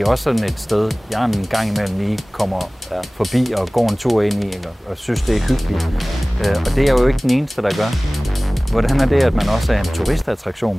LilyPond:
<<
  \new Staff \with { instrumentName = "Wobble bass" } { \clef bass \time 4/4 \key e \minor \tempo 4 = 141 r1 | r1 | r1 | e,,8. e,,8 e,8 e,,8 b,,8. e,8 e,,8 |
e,,8. r2 d,8 g,,8. | e,,8. e,,8 e,8 e,,8 b,,8. e,8 e,,8 | }
  \new DrumStaff \with { instrumentName = "Drums" } \drummode { \time 4/4 <hh bd>16 hh8 hh16 <hh bd>8 hh8 <hh bd>8 hh8 <hh bd>16 hh16 hho8 | <hh bd>16 hh8. <hh bd>8 hh8 <hh bd>8 hh8 <hh bd>8 hho8 | <hh bd>16 hh16 bd16 hh16 <hh bd>8 <hh bd>8 <hh bd>16 bd16 <hh bd>16 bd16 r4 | <cymc hh bd>16 hh8 hh16 hh8 hh8 <hc hh sn>8 <hh bd>8 hh16 hh16 hho8 |
hh16 hh8 hh16 hh8 hh8 <hc hh sn>8 <hh bd sn>8 hh16 hh16 hho8 | <hh bd>16 hh8 hh16 hh8 hh8 <hc hh sn>8 <hh bd>8 hh16 hh16 hho8 | }
>>